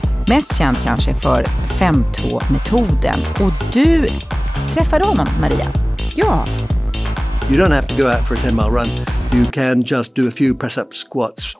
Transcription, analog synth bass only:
X:1
M:4/4
L:1/8
Q:1/4=126
K:G#phr
V:1 name="Analog synth bass" clef=bass
B,,, B,,, B,,, B,,, B,,, B,,, B,,, B,,, | G,,, G,,, G,,, G,,, G,,, D,, G,,, G,,, | C,, C,, C,, C,, C,, C,, C,, C,, | A,,, A,,, A,,, A,,, A,,, A,,, A,,, A,,, |
B,,, B,,, B,,, B,,, B,,, B,,, B,,, B,,, |]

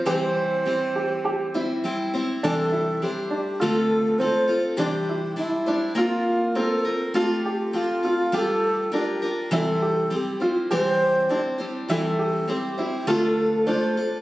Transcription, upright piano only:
X:1
M:4/4
L:1/8
Q:1/4=101
K:Cmix
V:1 name="Upright piano"
G z2 G G E2 z | D E2 D F2 C2 | D E2 D F2 C2 | F G2 F G2 D2 |
E G2 F G2 D2 | E G2 E F2 D2 |]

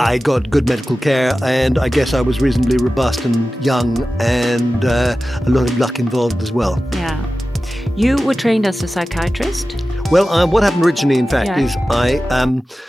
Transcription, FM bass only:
X:1
M:4/4
L:1/16
Q:1/4=96
K:Cmix
V:1 name="FM bass" clef=bass
z3 D,, z4 G,, z D,,3 A,,,3- | A,,,2 z D,, z4 z D,,, G,, z3 G,, C,,- | C,,3 C,, z4 F,, z C,,3 G,,,3- | G,,,2 z C,, z6 G,,,4 B,,, G,,, |
z3 G,,, z4 C,, z G,,,3 D,,,3 |]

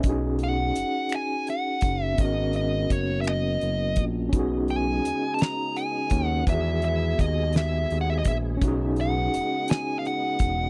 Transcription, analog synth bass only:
X:1
M:6/8
L:1/8
Q:3/8=56
K:B
V:1 name="Analog synth bass" clef=bass
B,,,2 F,,, z2 F,,, | G,,,2 F,,,2 F,,, A,,, | B,,,2 D,, z2 D,, | E,,2 D,,2 D,, A,,, |
B,,,2 E,,, z2 E,,, |]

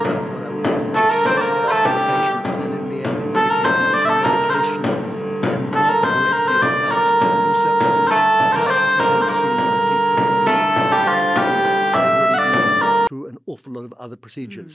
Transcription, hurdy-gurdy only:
X:1
M:2/4
L:1/8
Q:1/4=101
K:Gm
V:1 name="Hurdy-gurdy" clef=bass
[G,,D,]4- | [G,,D,]4 | [G,,D,]4- | [G,,D,]4- |
[G,,D,]4- | [G,,D,]4 | [G,,D,]4- | [G,,D,]4- |
[G,,D,]4- | [G,,D,]4 | [G,,D,]4 |]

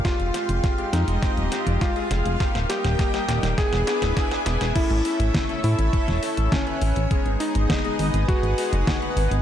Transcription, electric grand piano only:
X:1
M:4/4
L:1/8
Q:1/4=102
K:Fdor
V:1 name="Electric grand piano"
F3 E3 F2- | F G3 ^G4 | [K:Alyd] E3 E3 C2- | C D3 F4 |]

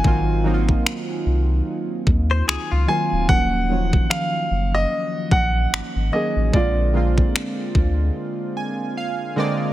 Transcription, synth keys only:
X:1
M:4/4
L:1/8
Q:"Swing 16ths" 1/4=74
K:Ebdor
V:1 name="Synth keys"
[E,G,B,CF] [E,G,B,CEF]4 z2 [E,G,B,CF] | [E,F,G,B,D] [E,F,G,B,D]4 z2 [E,G,B,DA] | [=D,A,B,CF] [D,A,B,CF]4 a f [D,A,B,C=de] |]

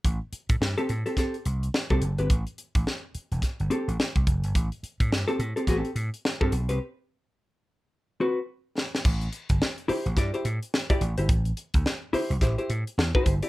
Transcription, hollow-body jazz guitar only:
X:1
M:4/4
L:1/16
Q:"Swing 16ths" 1/4=107
K:Ador
V:1 name="Hollow-body jazz guitar"
z4 z [CGA] z [CGA] [CGA] z4 [CGA] z [CGB] | z8 z2 [CGA] z4 z | z4 z [CGA] z [CGA] [CGA] z4 [CGA] z [CGB] | z8 z2 [CFB] z4 z |
z6 [EGc] z [EGd] [EGc] z3 [EGd] z [EGc] | z6 [EGc] z [EGc] [EGc] z3 [EGc] z [EGd] |]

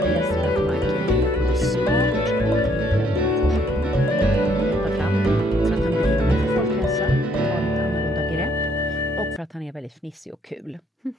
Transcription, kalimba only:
X:1
M:4/4
L:1/8
Q:"Swing" 1/4=230
K:D
V:1 name="Kalimba"
c B A B G A B2 | F A B A B B d B | A B c d c3 z | F3 A B A c d |
c B A B G A B2 | G A B A B B c A | B B F A d3 z | d8- |
d8 |]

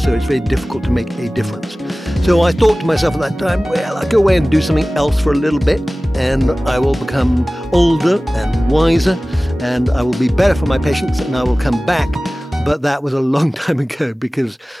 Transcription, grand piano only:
X:1
M:4/4
L:1/16
Q:"Swing 16ths" 1/4=113
K:Ebm
V:1 name="Grand piano"
f12 z4 | z4 a2 g4 e g g2 d2- | d2 d e8- e3 z2 | z2 g6 a2 b b g2 a g- |
g8- g3 z4 z | z2 g6 a2 b b3 g2 |]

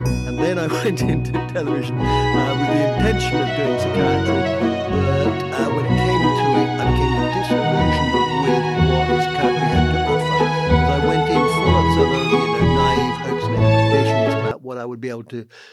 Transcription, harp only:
X:1
M:3/4
L:1/8
Q:1/4=185
K:B
V:1 name="Harp"
[B,,DFB]6- | [B,,DFB]6 | [B,,DFB]6- | [B,,DFB]6 |
[F,,EFA]6- | [F,,EFA]6 | [B,,DFB]6- | [B,,DFB]6 |
[D,B,FB]6- | [D,B,FB]6 | [K:E] [D,A,FB]6- | [D,A,FB]6 |
[E,G,EB]6- | [E,G,EB]6 | [A,,A,Ec]6 |]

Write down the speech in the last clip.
and then I went into television uh, with the intention of doing psychiatry. But uh, when it came to it, I became disillusioned with what psychiatry had to offer because I went in full of sort of, you know, naive hopes and expectations about what I would be able to